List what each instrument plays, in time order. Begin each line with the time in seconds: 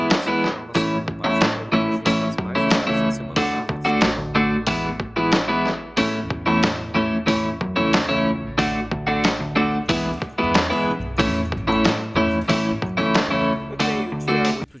Already playing: clean electric guitar E3 G#3 B3 E4
0.10 snare, open hi-hat
0.27 clean electric guitar E3 G#3 B3 E4
0.44 snare
0.75 picked electric bass A1, clean electric guitar E3 A3 C#4 E4, kick, open hi-hat
1.08 kick
1.24 picked electric bass E2, clean electric guitar E3 A3 C#4 E4
1.41 picked electric bass A2, snare, open hi-hat
1.72 picked electric bass A1, clean electric guitar E3 A3 C#4 E4
2.05 picked electric bass A1, clean electric guitar E3 A3 C#4 E4, kick, open hi-hat
2.38 picked electric bass F#2, kick
2.55 picked electric bass C#2, clean electric guitar E3 A3 C#4 E4
2.70 snare, open hi-hat
2.87 picked electric bass C#2, clean electric guitar E3 A3 C#4 E4
3.36 picked electric bass D2, clean electric guitar D3 A3 D4 F#4, kick, open hi-hat
3.69 picked electric bass D2, kick
3.85 clean electric guitar D3 A3 D4 F#4
4.01 snare, open hi-hat
4.17 picked electric bass D2
4.35 clean electric guitar D3 A3 D4 F#4
4.67 picked electric bass E2, clean electric guitar E3 G#3 B3 E4, kick, open hi-hat
5.00 kick
5.16 clean electric guitar E3 G#3 B3 E4
5.32 snare, open hi-hat
5.48 clean electric guitar E3 G#3 B3 E4
5.66 snare
5.97 picked electric bass A1, clean electric guitar E3 A3 C#4 E4, kick, open hi-hat
6.30 kick
6.46 picked electric bass E2, clean electric guitar E3 A3 C#4 E4
6.63 picked electric bass A2, snare, open hi-hat
6.94 picked electric bass A1, clean electric guitar E3 A3 C#4 E4
7.26 picked electric bass A1, clean electric guitar E3 A3 C#4 E4, kick, open hi-hat
7.61 picked electric bass F#2, kick
7.76 picked electric bass C#2, clean electric guitar E3 A3 C#4 E4
7.93 snare, open hi-hat
8.09 picked electric bass C#2, clean electric guitar E3 A3 C#4 E4
8.58 picked electric bass D2, clean electric guitar D3 A3 D4 F#4, kick, open hi-hat
8.91 picked electric bass D2, kick
9.07 clean electric guitar D3 A3 D4 F#4
9.24 snare, open hi-hat
9.40 picked electric bass D2
9.56 clean electric guitar D3 A3 D4 F#4
9.89 picked electric bass E2, clean electric guitar E3 G#3 B3 E4, kick, open hi-hat
10.22 kick
10.38 clean electric guitar E3 G#3 B3 E4
10.54 snare, open hi-hat
10.70 clean electric guitar E3 G#3 B3 E4
11.18 picked electric bass A1, clean electric guitar E3 A3 C#4 E4, kick, open hi-hat
11.52 kick
11.67 picked electric bass E2, clean electric guitar E3 A3 C#4 E4
11.84 picked electric bass A2, snare, open hi-hat
12.16 picked electric bass A1, clean electric guitar E3 A3 C#4 E4
12.48 picked electric bass A1, clean electric guitar E3 A3 C#4 E4, kick, open hi-hat
12.82 picked electric bass F#2, kick
12.97 picked electric bass C#2, clean electric guitar E3 A3 C#4 E4
13.14 snare, open hi-hat
13.30 picked electric bass C#2, clean electric guitar E3 A3 C#4 E4
13.80 picked electric bass D2, clean electric guitar D3 A3 D4 F#4, open hi-hat
14.12 picked electric bass D2
14.28 clean electric guitar D3 A3 D4 F#4
14.45 open hi-hat